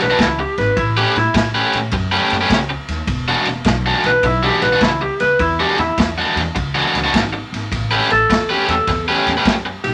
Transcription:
0.00 upright bass B1, electric slide guitar B4, snare, ride
0.10 overdriven electric guitar E3 G#3 D4 F#4
0.18 upright bass C#2, electric slide guitar E4, kick, snare, ride
0.39 electric slide guitar G4, muted overdriven electric guitar stroke
0.58 upright bass G#1, electric slide guitar B4, snare, ride
0.77 upright bass A1, electric slide guitar E4, kick, ride
0.97 overdriven electric guitar A3 C#4 G4 B4, electric slide guitar G4
1.16 upright bass A2, electric slide guitar E4, muted overdriven electric guitar stroke, snare, ride
1.34 upright bass A2, muted overdriven electric guitar stroke, kick, snare, ride
1.55 overdriven electric guitar A3 C#4 G4 B4
1.73 upright bass A2, snare, ride
1.91 upright bass F#2, muted overdriven electric guitar stroke, kick, ride
2.12 overdriven electric guitar A3 C#4 G4 B4
2.30 upright bass F#2, snare, ride
2.41 overdriven electric guitar A3 C#4 G4 B4
2.50 upright bass C#2, kick, snare, ride
2.69 muted overdriven electric guitar stroke
2.88 upright bass D#2, snare, ride
3.07 upright bass E1, kick, ride
3.28 overdriven electric guitar E3 G#3 D4 F#4
3.45 upright bass E1, muted overdriven electric guitar stroke, snare, ride
3.64 upright bass B1, muted overdriven electric guitar stroke, kick, snare, ride
3.86 overdriven electric guitar E3 G#3 D4 F#4
4.03 upright bass B1, electric slide guitar B4, snare, ride
4.23 upright bass B1, electric slide guitar E4, muted overdriven electric guitar stroke, kick, ride
4.43 overdriven electric guitar E3 G#3 D4 F#4, electric slide guitar G4
4.62 upright bass B1, electric slide guitar B4, snare, ride
4.73 overdriven electric guitar E3 G#3 D4 F#4
4.81 upright bass C#2, electric slide guitar E4, kick, snare, ride
5.01 electric slide guitar G4, muted overdriven electric guitar stroke
5.20 upright bass C#2, electric slide guitar B4, snare, ride
5.39 upright bass E2, electric slide guitar E4, kick, ride
5.60 overdriven electric guitar E3 G#3 D4 F#4, electric slide guitar G4
5.78 upright bass E2, electric slide guitar E4, muted overdriven electric guitar stroke, snare, ride
5.98 upright bass E2, muted overdriven electric guitar stroke, kick, snare, ride
6.18 overdriven electric guitar E3 G#3 D4 F#4
6.36 upright bass E2, snare, ride
6.55 upright bass C#2, muted overdriven electric guitar stroke, kick, ride
6.75 overdriven electric guitar E3 G#3 D4 F#4
6.94 upright bass C#2, snare, ride
7.04 overdriven electric guitar E3 G#3 D4 F#4
7.14 upright bass G#1, kick, snare, ride
7.33 muted overdriven electric guitar stroke
7.52 upright bass G#1, snare, ride
7.72 upright bass A1, kick, snare, ride
7.91 overdriven electric guitar A3 C#4 G4 B4
8.10 upright bass A1, electric slide guitar A4, muted overdriven electric guitar stroke, snare, ride
8.30 upright bass E2, muted overdriven electric guitar stroke, kick, snare, ride
8.49 overdriven electric guitar A3 C#4 G4 B4, electric slide guitar G4
8.68 upright bass E2, electric slide guitar A4, snare, ride
8.87 upright bass E2, muted overdriven electric guitar stroke, kick, snare, ride
9.08 overdriven electric guitar A3 C#4 G4 B4, electric slide guitar G4
9.27 upright bass E2, snare, ride
9.37 overdriven electric guitar A3 C#4 G4 B4
9.45 upright bass F#2, kick, snare, ride
9.66 muted overdriven electric guitar stroke
9.84 upright bass B1, electric slide guitar G4, snare, ride

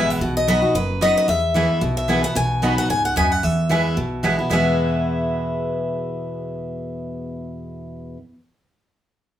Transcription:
Already playing: upright bass A1, steel-string acoustic guitar B2 E3 G#3 B3 E4 E5
0.10 steel-string acoustic guitar F#5
0.21 upright bass B1, steel-string acoustic guitar B2
0.37 steel-string acoustic guitar D#5
0.47 steel-string acoustic guitar F#3 B3 D#4 F#4 D#5, mandolin B3 F#4 D#5 B5
0.62 steel-string acoustic guitar D#4 F#4
0.74 upright bass F#1, steel-string acoustic guitar F#2 B4
1.01 steel-string acoustic guitar F#3 B3 D#4 F#4 D#5, mandolin B3 F#4 D#5 B5
1.17 steel-string acoustic guitar D#5
1.28 steel-string acoustic guitar E2 E5, upright bass E2
1.54 steel-string acoustic guitar E3 G#3 B3 E4, mandolin B3 E4 B4 G#5
1.81 upright bass B1, steel-string acoustic guitar B2
1.97 steel-string acoustic guitar E5
2.08 steel-string acoustic guitar E3 G#3 B3 E4, mandolin B3 E4 B4 G#5
2.23 steel-string acoustic guitar B3 E4 F#5
2.35 upright bass B1, steel-string acoustic guitar B2 G#5
2.62 steel-string acoustic guitar F#3 B3 D#4 F#4, mandolin B3 F#4 D#5 B5
2.78 steel-string acoustic guitar F#5
2.90 upright bass C#2, steel-string acoustic guitar G#2 G#5
3.05 steel-string acoustic guitar F#5
3.16 upright bass D#2, steel-string acoustic guitar F#2 G#5, mandolin B3 F#4 D#5 B5
3.32 steel-string acoustic guitar F#5
3.43 steel-string acoustic guitar E2 E5, upright bass E2
3.69 steel-string acoustic guitar E3 G#3 B3 E4, mandolin B3 E4 B4 G#5
3.97 upright bass B1, steel-string acoustic guitar B2
4.23 steel-string acoustic guitar E3 G#3 B3 E4, mandolin B3 E4 B4 G#5
4.38 steel-string acoustic guitar B3 E4
4.50 steel-string acoustic guitar E2 B2 E3 G#3 B3 E4 E5, upright bass E2, mandolin B3 E4 B4 G#5

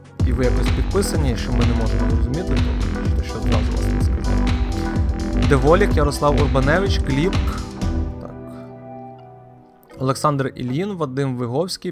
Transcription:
0.20 fm bass E1, analog synth pad G3 B3 E4 B4, ambient pad B3, kick, closed hi-hat
0.43 fm bass G1, synth stab B3 E4 G4 B4, ambient pad E5, open hi-hat
0.48 ambient pad G4
0.57 closed hi-hat
0.67 kick, clap, closed hi-hat
0.91 fm bass E1, open hi-hat
1.04 synth stab B3 E4 G4 B4, closed hi-hat
1.15 kick, closed hi-hat
1.28 fm bass E1, ambient pad G5, closed hi-hat
1.39 open hi-hat
1.52 fm bass G1, closed hi-hat
1.62 kick, clap, closed hi-hat
1.76 synth stab B3 E4 G4 B4, closed hi-hat
1.81 closed hi-hat
1.86 fm bass G1, open hi-hat
1.99 synth stab B3 E4 G4 B4, closed hi-hat
2.10 kick, closed hi-hat
2.34 synth stab B3 E4 G4 D5, open hi-hat
2.47 fm bass G1, closed hi-hat
2.58 kick, clap, closed hi-hat
2.81 fm bass E1, clap, open hi-hat
2.95 synth stab B3 E4 G4 B4, closed hi-hat
3.05 kick, closed hi-hat
3.19 closed hi-hat
3.29 synth stab B3 E4 G4 B4, open hi-hat
3.42 fm bass G1, closed hi-hat
3.53 kick, clap, closed hi-hat
3.66 ambient pad D5, closed hi-hat
3.71 closed hi-hat
3.77 fm bass G1, open hi-hat
3.90 closed hi-hat
4.00 fm bass E1, kick, closed hi-hat
4.24 fm bass G1, synth stab B3 E4 G4 B4, open hi-hat
4.38 closed hi-hat
4.48 kick, clap, closed hi-hat
4.72 fm bass E1, open hi-hat
4.85 synth stab B3 E4 G4 B4, closed hi-hat
4.96 kick, closed hi-hat
5.09 fm bass E1, closed hi-hat
5.20 open hi-hat
5.33 fm bass G1, closed hi-hat
5.43 kick, clap, closed hi-hat
5.57 synth stab B3 E4 G4 B4, closed hi-hat
5.62 closed hi-hat
5.67 fm bass G1, synth pluck G4, open hi-hat
5.80 synth stab B3 E4 G4 B4, closed hi-hat
5.91 synth pluck E4, kick, closed hi-hat
6.04 synth pluck E4
6.15 synth stab B3 E4 G4 D5, open hi-hat
6.28 fm bass G1, closed hi-hat
6.39 kick, clap, closed hi-hat
6.62 fm bass E1, clap, open hi-hat
6.76 synth stab B3 E4 G4 B4, synth pluck G4, closed hi-hat
6.86 kick, closed hi-hat
7.00 fm bass E1, closed hi-hat
7.10 synth pluck D4, open hi-hat
7.23 synth stab B3 E4 G4 B4, closed hi-hat
7.34 fm bass E1, kick, clap, closed hi-hat
7.47 synth stab B3 E4 G4 D5, closed hi-hat
7.52 closed hi-hat
7.58 open hi-hat
7.71 closed hi-hat
7.81 fm bass E1, synth stab B3 E4 G4 B4, ambient pad B3, snare, floor tom
7.90 ambient pad G4
7.97 ambient pad E5
8.03 ambient pad G5

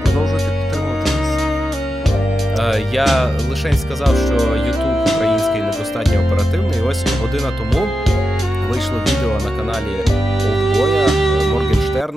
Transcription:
0.02 fingered electric bass F#1, tonewheel organ F#3 A#3 C#4 A#4, grand piano A#3 C#4 F#4, kick, closed hi-hat
0.07 tenor saxophone C#4, grand piano C#5
0.39 closed hi-hat
0.73 tenor saxophone D#4, closed hi-hat
1.05 fingered electric bass C#2, snare, closed hi-hat
1.38 closed hi-hat
1.72 tenor saxophone C#4, closed hi-hat
2.03 fingered electric bass G1, grand piano G2 A#3 D4 G4, tonewheel organ G3 A#3 D4 A4, kick, closed hi-hat
2.07 tenor saxophone A#3, grand piano C5
2.12 tonewheel organ A#4, grand piano D5
2.39 closed hi-hat
2.73 closed hi-hat
3.06 fingered electric bass D2, snare, closed hi-hat
3.39 closed hi-hat
3.72 kick, closed hi-hat
4.04 fingered electric bass C2, grand piano C3 A#3 E4 G4, tonewheel organ E3 A#3 C4 G4, kick, closed hi-hat
4.09 tenor saxophone D4, grand piano C5
4.39 closed hi-hat
4.73 tenor saxophone E4, closed hi-hat
5.06 fingered electric bass G1, snare, closed hi-hat
5.38 closed hi-hat
5.72 tenor saxophone D4, closed hi-hat
6.04 fingered electric bass F1, tonewheel organ F3 A3 C4 C5, grand piano A3 C4 F4, kick, closed hi-hat
6.09 tenor saxophone C4, grand piano C5
6.39 closed hi-hat
6.73 closed hi-hat
7.06 fingered electric bass C2, snare, closed hi-hat
7.39 closed hi-hat
7.72 tenor saxophone G#4, kick, closed hi-hat
8.04 fingered electric bass F#1, tonewheel organ F#3 A#3 C#4 A#4, grand piano A#3 C#4 F#4, kick, closed hi-hat
8.09 grand piano C5
8.16 grand piano C#5
8.39 tenor saxophone F#4, closed hi-hat
8.73 tenor saxophone D#4, closed hi-hat
9.06 fingered electric bass C#2, tenor saxophone C#4, snare, closed hi-hat
9.40 tenor saxophone F#4, closed hi-hat
9.74 tenor saxophone A#4, closed hi-hat
10.05 fingered electric bass G1, grand piano G2 B3 D4 G4, tonewheel organ G3 B3 D4 B4, kick, closed hi-hat
10.09 tenor saxophone G4, grand piano D5
10.40 closed hi-hat
10.74 closed hi-hat
11.07 fingered electric bass D2, snare, closed hi-hat
11.40 closed hi-hat
11.73 tenor saxophone G4, kick, closed hi-hat

